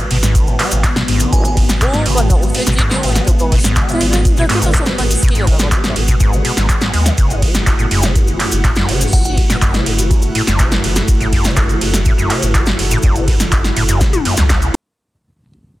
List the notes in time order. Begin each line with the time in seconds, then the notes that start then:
Already playing: G#3 B3 F#4 B4
0.07 G#1 B2 G#4, open hi-hat, ride
0.23 G#2, snare, closed hi-hat, cabasa
0.35 D#3, kick, closed hi-hat, ride, cabasa
0.46 G#1 G#2 F#5, cabasa
0.59 G#3, clap, open hi-hat, ride
0.71 G#1 F#2, closed hi-hat, cabasa
0.84 B2, kick, clap, closed hi-hat, ride, cabasa
0.96 B2, snare, cabasa
1.08 G#1 G#2, open hi-hat, ride
1.20 D#3, closed hi-hat, cabasa
1.32 G#1 G#2 G#5, kick, closed hi-hat, ride, cabasa
1.45 G#3 G#5, closed hi-hat, cabasa
1.57 F#2, kick, open hi-hat, ride
1.69 G#1 B2, snare, closed hi-hat, cabasa
1.81 B2, kick, clap, closed hi-hat, ride, cabasa
1.93 G#2, snare, closed hi-hat, cabasa
2.06 G#1 D#3, open hi-hat, ride
2.17 G#2, closed hi-hat, cabasa
2.30 G#3, kick, closed hi-hat, ride, cabasa
2.42 G#1 F#2, cabasa
2.54 B2, open hi-hat, ride
2.67 G#1 B2, snare, closed hi-hat, cabasa
2.78 G#2, kick, clap, closed hi-hat, ride, cabasa
2.91 D#3, snare, closed hi-hat, cabasa
3.03 G#1 G#2, open hi-hat, ride
3.15 G#3, snare, closed hi-hat, cabasa
3.27 G#1 F#2, kick, closed hi-hat, ride, cabasa
3.39 B2, closed hi-hat, cabasa
3.52 B2, kick, open hi-hat, ride
3.64 G#1 G#2, snare, closed hi-hat, cabasa
3.76 D#3, kick, clap, closed hi-hat, ride, cabasa
3.89 G#2, closed hi-hat, cabasa
4.01 G#1 G#3, open hi-hat, ride
4.13 F#2, snare, closed hi-hat, cabasa
4.25 B2, kick, closed hi-hat, ride, cabasa
4.37 G#1 B2, cabasa
4.50 G#2, clap, open hi-hat, ride
4.62 G#1 D#3, closed hi-hat, cabasa
4.74 G#2, kick, clap, closed hi-hat, ride, cabasa
4.86 G#3, snare, cabasa
4.98 G#1 F#2, open hi-hat, ride
5.11 B2, closed hi-hat, cabasa
5.23 G#1 B2, kick, closed hi-hat, ride, cabasa
5.35 G#2, closed hi-hat, cabasa
5.47 D#3, kick, open hi-hat, ride
5.59 G#1 G#2, snare, closed hi-hat, cabasa
5.72 G#3, kick, clap, closed hi-hat, ride, cabasa
5.84 F#2, snare, closed hi-hat, cabasa
5.96 G#1 B2, open hi-hat, ride
6.08 B2, kick, closed hi-hat, cabasa
6.20 G#2, kick, closed hi-hat, ride, cabasa
6.33 G#1 D#3, cabasa
6.45 B2, open hi-hat, ride
6.57 G#1 G#2, snare, closed hi-hat, cabasa
6.69 G#3, kick, clap, closed hi-hat, ride, cabasa
6.81 G#2, snare, closed hi-hat, cabasa
6.94 D#2 G#3, open hi-hat, ride
7.06 C#3, snare, closed hi-hat, cabasa
7.18 F#1 C#3 A3 E4 F#4, kick, closed hi-hat, ride, cabasa
7.30 F#2, closed hi-hat, cabasa
7.42 F#3, kick, open hi-hat, ride
7.55 F#1 E2, snare, closed hi-hat, cabasa
7.67 A2, kick, clap, closed hi-hat, ride, cabasa
7.79 A2, closed hi-hat, cabasa
7.89 F#1 F#2 A4, open hi-hat, ride
8.03 C#3, snare, closed hi-hat, cabasa
8.15 F#2, kick, closed hi-hat, ride, cabasa
8.27 F#1 F#3, cabasa
8.40 E2, clap, open hi-hat, ride
8.52 F#1 A2, closed hi-hat, cabasa
8.64 A2, kick, clap, closed hi-hat, ride, cabasa
8.75 F#2, snare, cabasa
8.89 F#1 C#3, open hi-hat, ride
9.01 F#2, closed hi-hat, cabasa
9.13 F#1 F#3 F#5, kick, closed hi-hat, ride, cabasa
9.25 E2 F#5, closed hi-hat, cabasa
9.37 A2, kick, open hi-hat, ride
9.50 F#1 A2, snare, closed hi-hat, cabasa
9.62 F#2, kick, clap, closed hi-hat, ride, cabasa
9.74 C#3, snare, closed hi-hat, cabasa
9.86 F#1 F#2, open hi-hat, ride
9.99 F#3, closed hi-hat, cabasa
10.11 E2, kick, closed hi-hat, ride, cabasa
10.22 F#1 A2, cabasa
10.35 A2, open hi-hat, ride
10.47 F#1 F#2, snare, closed hi-hat, cabasa
10.59 C#3, kick, clap, closed hi-hat, ride, cabasa
10.72 F#2, snare, closed hi-hat, cabasa
10.84 F#1 F#3, open hi-hat, ride
10.96 E2, snare, closed hi-hat, cabasa
11.08 F#1 A2, kick, closed hi-hat, ride, cabasa
11.20 A2, closed hi-hat, cabasa
11.32 F#2, kick, open hi-hat, ride
11.44 F#1 C#3, snare, closed hi-hat, cabasa
11.57 F#2, kick, clap, closed hi-hat, ride, cabasa
11.69 F#3, closed hi-hat, cabasa
11.81 F#1 E2, open hi-hat, ride
11.94 A2, snare, closed hi-hat, cabasa
12.05 A2, kick, closed hi-hat, ride, cabasa
12.18 F#1 F#2, cabasa
12.30 C#3, clap, open hi-hat, ride
12.42 F#1 F#2, closed hi-hat, cabasa
12.54 F#3, kick, clap, closed hi-hat, ride, cabasa
12.66 E2, snare, cabasa
12.79 F#1 A2, open hi-hat, ride
12.91 A2, closed hi-hat, cabasa
13.03 F#1 F#2, kick, closed hi-hat, ride, cabasa
13.15 C#3, closed hi-hat, cabasa
13.28 F#2, kick, open hi-hat, ride
13.40 F#1 F#3, snare, closed hi-hat, cabasa
13.52 E2, kick, clap, closed hi-hat, ride, cabasa
13.64 A2, snare, closed hi-hat, cabasa
13.76 F#1 A2, open hi-hat, ride
13.88 F#2, closed hi-hat, cabasa
14.01 C#3, kick, snare, closed hi-hat, ride, cabasa
14.13 F#1 F#2, closed hi-hat, high tom, cabasa
14.25 F#2, open hi-hat, ride
14.37 C#2 E2, snare, closed hi-hat, cabasa
14.49 E2, kick, snare, clap, closed hi-hat, ride, cabasa
14.62 B2, closed hi-hat, cabasa